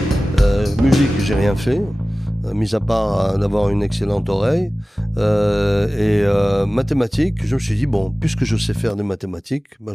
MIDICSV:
0, 0, Header, 1, 3, 480
1, 0, Start_track
1, 0, Tempo, 540541
1, 1301, Time_signature, 4, 2, 24, 8
1, 7907, End_track
2, 0, Start_track
2, 0, Title_t, "Picked electric bass"
2, 0, Program_c, 0, 34
2, 96, Note_on_c, 0, 28, 99
2, 309, Note_off_c, 0, 28, 0
2, 339, Note_on_c, 0, 28, 94
2, 551, Note_off_c, 0, 28, 0
2, 575, Note_on_c, 0, 28, 92
2, 789, Note_off_c, 0, 28, 0
2, 816, Note_on_c, 0, 28, 98
2, 1029, Note_off_c, 0, 28, 0
2, 1053, Note_on_c, 0, 32, 88
2, 1268, Note_off_c, 0, 32, 0
2, 1293, Note_on_c, 0, 33, 84
2, 1508, Note_off_c, 0, 33, 0
2, 1530, Note_on_c, 0, 33, 74
2, 1746, Note_off_c, 0, 33, 0
2, 1772, Note_on_c, 0, 33, 79
2, 1987, Note_off_c, 0, 33, 0
2, 2014, Note_on_c, 0, 33, 82
2, 2334, Note_off_c, 0, 33, 0
2, 2495, Note_on_c, 0, 33, 79
2, 2709, Note_off_c, 0, 33, 0
2, 2741, Note_on_c, 0, 33, 89
2, 2952, Note_off_c, 0, 33, 0
2, 2984, Note_on_c, 0, 32, 71
2, 3194, Note_off_c, 0, 32, 0
2, 3222, Note_on_c, 0, 33, 85
2, 3432, Note_off_c, 0, 33, 0
2, 3464, Note_on_c, 0, 33, 75
2, 3674, Note_off_c, 0, 33, 0
2, 3702, Note_on_c, 0, 33, 84
2, 3913, Note_off_c, 0, 33, 0
2, 3938, Note_on_c, 0, 33, 89
2, 4256, Note_off_c, 0, 33, 0
2, 4421, Note_on_c, 0, 33, 84
2, 4632, Note_off_c, 0, 33, 0
2, 4657, Note_on_c, 0, 33, 81
2, 4870, Note_off_c, 0, 33, 0
2, 4899, Note_on_c, 0, 32, 74
2, 5111, Note_off_c, 0, 32, 0
2, 5134, Note_on_c, 0, 33, 82
2, 5348, Note_off_c, 0, 33, 0
2, 5378, Note_on_c, 0, 33, 79
2, 5591, Note_off_c, 0, 33, 0
2, 5617, Note_on_c, 0, 33, 81
2, 5830, Note_off_c, 0, 33, 0
2, 5856, Note_on_c, 0, 33, 85
2, 6175, Note_off_c, 0, 33, 0
2, 6334, Note_on_c, 0, 33, 76
2, 6548, Note_off_c, 0, 33, 0
2, 6575, Note_on_c, 0, 33, 79
2, 6789, Note_off_c, 0, 33, 0
2, 6817, Note_on_c, 0, 32, 73
2, 7030, Note_off_c, 0, 32, 0
2, 7055, Note_on_c, 0, 33, 85
2, 7269, Note_off_c, 0, 33, 0
2, 7297, Note_on_c, 0, 33, 77
2, 7510, Note_off_c, 0, 33, 0
2, 7538, Note_on_c, 0, 33, 88
2, 7751, Note_off_c, 0, 33, 0
2, 7776, Note_on_c, 0, 33, 84
2, 7907, Note_off_c, 0, 33, 0
2, 7907, End_track
3, 0, Start_track
3, 0, Title_t, "Drums"
3, 95, Note_on_c, 9, 43, 67
3, 95, Note_on_c, 9, 54, 69
3, 184, Note_off_c, 9, 43, 0
3, 184, Note_off_c, 9, 54, 0
3, 338, Note_on_c, 9, 36, 98
3, 339, Note_on_c, 9, 54, 66
3, 427, Note_off_c, 9, 36, 0
3, 428, Note_off_c, 9, 54, 0
3, 580, Note_on_c, 9, 54, 69
3, 669, Note_off_c, 9, 54, 0
3, 699, Note_on_c, 9, 43, 66
3, 788, Note_off_c, 9, 43, 0
3, 819, Note_on_c, 9, 38, 101
3, 824, Note_on_c, 9, 54, 81
3, 908, Note_off_c, 9, 38, 0
3, 913, Note_off_c, 9, 54, 0
3, 1059, Note_on_c, 9, 54, 66
3, 1148, Note_off_c, 9, 54, 0
3, 1178, Note_on_c, 9, 43, 68
3, 1267, Note_off_c, 9, 43, 0
3, 7907, End_track
0, 0, End_of_file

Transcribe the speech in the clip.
euh musique, j'ai rien fait. Euh, mis à part euh, d'avoir une excellente oreille. Euh, et mathématiques, je me suis dit, bon, puisque je sais faire des mathématiques, ben,